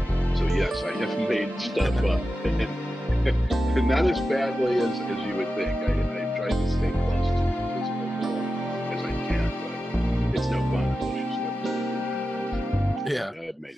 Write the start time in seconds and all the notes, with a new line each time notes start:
Already playing: D#3 A3 C4 F4 A4
0.09 F1
0.50 A4
0.71 A#1 D5
0.93 G3 A3 D#4
1.79 A#1 D3 G3 C4 D4 A#4 C5
2.23 A1
2.44 A1
3.08 A#1
3.50 C2 C3 G3 A#3 C4 D#4 G4 C5 F5 A5
3.95 G5
4.15 G1 A#3 C4 D#4 G4 C5
4.78 A#3 C4 D#4 G4 C5
5.24 D#5
5.65 G1
5.87 G1
6.49 F1 F3 A3 C4 D#4 F4 C5 G5
6.88 G5
6.94 F1 F5
7.58 A1
7.81 G5
8.21 A3 C4 D#4 F4 G4 D5
9.08 A1
9.30 A1
9.94 A#1
10.36 C2 G3 A#3 C4 D#4 G4 C5 A5
10.74 F#5
10.81 G5
10.99 G1 A#3 C4 D#4 G4 C5
11.64 A#3 C4 D#4 G4 A#4 C5 G5
12.51 G1 F5
12.73 G1
12.96 G5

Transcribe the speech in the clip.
So yes, I have made stuff up, and, and not as badly as as you would think. I I tried to stay close to the physical world as I can, but it's no fun unless you start really goofing with it. So yeah, I've made.